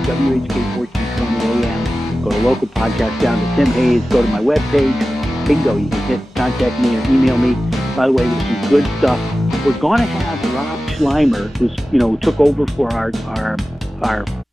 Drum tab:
CC |----------------|----------------|x---------------|----------------|
HH |o---o---o---o---|o---o---o---o---|----o---o---o---|o---o---o---o---|
SD |----o-------oo--|----o----o--o---|----o-------o---|----o-------o---|
BD |o-------o-o---o-|o-------o-o-----|o-------o-o---o-|o-------o-o---o-|

CC |----------------|----------------|x---------------|----------------|
HH |o---o---o---o---|o---o---o---o---|--x-x-x-x-x-x-x-|x-x-x-x-x-x-x-x-|
SD |----o----o--oo--|----o-------o---|----o-------o---|----o-------o---|
BD |o-------o-o---o-|o-------o-o-----|o-o---o-o-o-----|o-o---o-o-o---o-|